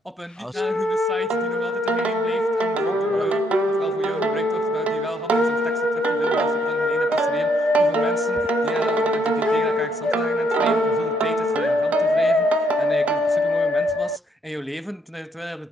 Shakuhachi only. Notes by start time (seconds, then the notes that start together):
0.55 A4
1.31 A#4
2.07 A4
2.79 G4
3.50 G4
4.15 A#4
4.19 A4
5.30 A#4
6.35 D5
6.42 A#4
7.11 D#5
7.19 C#5
7.32 D5
7.94 A4
8.11 A#4
8.70 A4
9.43 A4
10.04 D5
10.12 A#4
10.68 A4
11.22 A4
11.58 D5
11.93 D#5
12.62 D#5
12.69 D5
13.07 D5